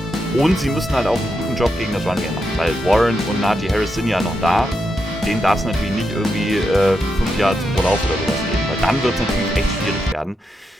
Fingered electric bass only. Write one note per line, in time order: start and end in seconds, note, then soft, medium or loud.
0.13 0.32 A1 medium
0.39 0.57 A1 medium
0.65 0.83 A1 medium
0.90 1.08 A1 medium
1.13 1.32 G1 medium
1.40 1.58 E2 medium
1.66 1.84 E2 loud
1.91 2.10 A1 medium
2.17 2.35 A1 medium
2.42 2.61 A#1 medium
2.68 2.86 C2 medium
2.93 3.11 A#2 loud
3.20 3.38 C2 medium
3.46 3.63 A#1 medium
3.70 3.88 A1 medium
3.96 4.14 A1 medium
4.20 4.39 A1 medium
4.45 4.64 A1 medium
4.72 4.90 A1 medium
4.97 5.16 A1 medium
5.22 5.41 G1 medium
5.48 5.67 E2 medium
5.75 5.93 E2 medium
5.99 6.17 A1 medium
6.24 6.43 A1 medium
6.50 6.69 A1 medium
6.75 6.94 G1 medium
7.01 7.19 F2 medium
7.26 7.45 F1 medium
7.52 7.70 G#1 medium
7.78 7.96 A1 loud
8.03 8.21 A1 medium
8.28 8.46 A1 medium
8.53 8.72 A1 medium
8.79 8.97 A1 medium
9.04 9.22 E2 loud
9.28 9.47 G2 medium
9.55 9.74 A#1 medium
9.80 9.99 A#1 loud
10.06 10.12 A#1 medium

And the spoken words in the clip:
Und sie müssen halt auch einen guten Job gegen das Run-Game machen, weil Warren und Najee Harris sind ja noch da. Den darf es natürlich nicht irgendwie äh, fünf Yards pro Lauf oder sowas geben, weil dann wird es natürlich echt schwierig werden.